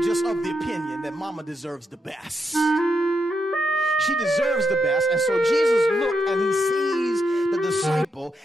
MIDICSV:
0, 0, Header, 1, 2, 480
1, 0, Start_track
1, 0, Tempo, 1023891
1, 687, Tempo, 1081081
1, 1167, Time_signature, 3, 2, 24, 8
1, 1167, Tempo, 990099
1, 1647, Tempo, 868307
1, 2607, Tempo, 818554
1, 3567, Tempo, 891530
1, 4179, End_track
2, 0, Start_track
2, 0, Title_t, "Clarinet"
2, 0, Program_c, 0, 71
2, 0, Note_on_c, 0, 65, 87
2, 205, Note_on_c, 0, 63, 63
2, 212, Note_off_c, 0, 65, 0
2, 685, Note_off_c, 0, 63, 0
2, 1165, Note_on_c, 0, 63, 97
2, 1280, Note_on_c, 0, 65, 90
2, 1287, Note_off_c, 0, 63, 0
2, 1538, Note_on_c, 0, 67, 88
2, 1545, Note_off_c, 0, 65, 0
2, 1647, Note_on_c, 0, 75, 111
2, 1655, Note_off_c, 0, 67, 0
2, 2021, Note_off_c, 0, 75, 0
2, 2034, Note_on_c, 0, 74, 92
2, 2142, Note_on_c, 0, 72, 96
2, 2150, Note_off_c, 0, 74, 0
2, 2612, Note_on_c, 0, 70, 105
2, 2621, Note_off_c, 0, 72, 0
2, 2974, Note_on_c, 0, 68, 88
2, 2983, Note_off_c, 0, 70, 0
2, 3096, Note_on_c, 0, 67, 93
2, 3105, Note_off_c, 0, 68, 0
2, 3577, Note_on_c, 0, 65, 85
2, 3585, Note_off_c, 0, 67, 0
2, 3928, Note_on_c, 0, 67, 84
2, 3936, Note_off_c, 0, 65, 0
2, 4049, Note_off_c, 0, 67, 0
2, 4059, Note_on_c, 0, 51, 105
2, 4179, Note_off_c, 0, 51, 0
2, 4179, End_track
0, 0, End_of_file